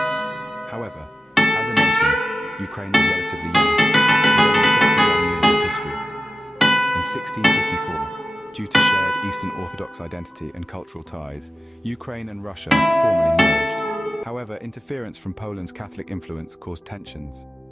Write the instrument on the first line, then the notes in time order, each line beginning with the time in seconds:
koto
Already playing: B4 D#5
1.37 A4
1.77 A4
1.97 A#4
2.10 B4
2.94 A4
3.54 G#4
3.78 A4
3.94 B4
4.08 A4
4.24 B4
4.38 G#4
4.54 A4
4.63 B4
4.81 A4
4.98 G#4
5.43 G#4
5.70 A4
6.61 B4
7.44 A4
8.17 G#4
8.75 B4
12.71 E4
13.39 A4
13.85 G#4